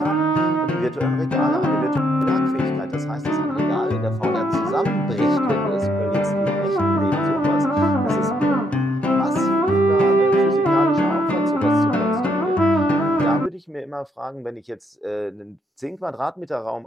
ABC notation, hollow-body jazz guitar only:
X:1
M:3/4
L:1/8
Q:"Swing" 1/4=187
K:Gm
V:1 name="Hollow-body jazz guitar" clef=bass
E,2 [E,F,B,E] z [E,F,B,E] z | C,2 [E,G,B,C] z [E,G,B,C] z | D,2 [D,^F,A,C] z [D,F,A,C] z | D,2 [D,^F,A,D] z [D,F,A,D] z |
A,,2 [=E,G,A,^C] z [E,G,A,C] z | [D,G,B,D]2 [D,^F,A,C] z [D,F,A,C] z | G,,2 [D,G,B,D] z [D,G,B,D] z | [K:G] G,,2 [D,G,B,D] z [D,G,B,D] z |
G,,2 [D,G,B,D] z [D,G,B,D] z | C,2 [E,G,CE] z [E,G,CE] z | G,,2 [E,G,CE] z [E,G,CE] z | D,2 [F,A,B,D] z [F,A,B,D] z |
A,,2 [F,A,B,D] z [F,A,B,D] z | G,,2 [D,G,B,D] z [D,G,B,D] z |]